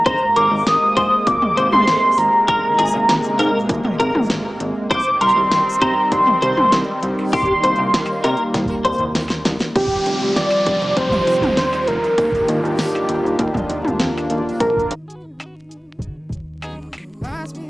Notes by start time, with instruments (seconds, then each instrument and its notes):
Already playing: analog synth pad A#3
0.06 analog synth bass G#1, analog synth pad C3 G#3, clean electric guitar C5, soft synth lead A#5, kick, closed hi-hat
0.36 analog synth bass G#1, clean electric guitar A#4, soft synth lead D6, closed hi-hat
0.51 analog synth bass G#1
0.66 analog synth bass G#1, soft synth lead D#6, snare, closed hi-hat
0.97 analog synth bass G#2, clean electric guitar C5, kick, closed hi-hat
1.27 analog synth bass G#1, soft synth lead D6, kick, closed hi-hat
1.42 mid tom
1.57 analog synth bass G#1, clean electric guitar C5, closed hi-hat
1.72 analog synth bass G#1, soft synth lead C6, mid tom
1.87 analog synth bass G#1, snare, closed hi-hat
2.18 analog synth bass G#1, soft synth lead A#5, closed hi-hat
2.48 analog synth bass G#1, clean electric guitar A#4, kick, closed hi-hat
2.79 analog synth bass G#1, clean electric guitar G#4, closed hi-hat
2.94 analog synth bass G#1
3.09 analog synth bass G#1, snare, closed hi-hat
3.39 analog synth bass G#2, clean electric guitar A#4, closed hi-hat
3.69 analog synth bass G#1, kick, closed hi-hat
3.85 mid tom
4.00 analog synth bass G#1, clean electric guitar A#4, closed hi-hat
4.15 analog synth bass G#1, mid tom
4.30 analog synth bass G#1, snare, closed hi-hat
4.60 analog synth bass G#1, closed hi-hat
4.91 analog synth bass C2, analog synth pad D#3 G3 C4, clean electric guitar C5, soft synth lead D6, kick, closed hi-hat
5.21 analog synth bass C2, clean electric guitar A#4, soft synth lead C6, closed hi-hat
5.36 analog synth bass C2
5.51 analog synth bass C2, snare, closed hi-hat
5.82 analog synth bass C3, clean electric guitar C5, soft synth lead A#5, kick, closed hi-hat
6.12 analog synth bass C2, soft synth lead C6, kick, closed hi-hat
6.27 mid tom
6.42 analog synth bass C2, clean electric guitar C5, closed hi-hat
6.57 analog synth bass C2, mid tom
6.72 analog synth bass C2, snare, closed hi-hat
7.03 analog synth bass C2, closed hi-hat
7.33 analog synth bass C2, analog synth pad A#3, clean electric guitar G4, soft synth lead C6, kick, closed hi-hat
7.63 analog synth bass C2, clean electric guitar C5, closed hi-hat
7.79 analog synth bass C2
7.94 analog synth bass C2, snare, closed hi-hat
8.24 analog synth bass C3, clean electric guitar A#4, closed hi-hat, cowbell
8.54 analog synth bass C2, kick, snare, closed hi-hat
8.85 analog synth bass C2, clean electric guitar C5, closed hi-hat
9.00 analog synth bass C2
9.15 analog synth bass C2, snare, closed hi-hat
9.30 snare
9.45 analog synth bass C2, snare, closed hi-hat
9.60 snare
9.75 analog synth bass F1, analog synth pad F3 G3 C4, soft synth lead G4, kick, closed hi-hat, downlifter
10.06 analog synth bass F1, closed hi-hat
10.21 analog synth bass F1
10.36 analog synth bass F1, soft synth lead D5, snare, closed hi-hat
10.66 analog synth bass F1, kick, closed hi-hat
10.82 analog synth bass F1
10.97 analog synth bass F1, soft synth lead C5, kick, closed hi-hat
11.12 mid tom
11.27 analog synth bass F1, closed hi-hat
11.42 mid tom
11.57 analog synth bass G1, soft synth lead C5, snare, closed hi-hat
11.87 analog synth bass F1, soft synth lead A#4, closed hi-hat
12.18 analog synth bass D#2, analog synth pad D#3 A#3 D4 F4 G4, kick, closed hi-hat
12.48 analog synth bass D#2, closed hi-hat
12.63 analog synth bass D#2
12.79 analog synth bass D#2, snare, closed hi-hat
13.09 analog synth bass D#2, closed hi-hat
13.24 analog synth bass D#2
13.39 analog synth bass D#2, kick, closed hi-hat
13.54 mid tom
13.69 analog synth bass D#2, closed hi-hat
13.85 mid tom
14.00 analog synth bass F2, snare, closed hi-hat
14.30 analog synth bass D#2, closed hi-hat
14.60 analog synth bass A#1, soft synth lead A#4, kick, closed hi-hat
14.91 analog synth bass A#1, closed hi-hat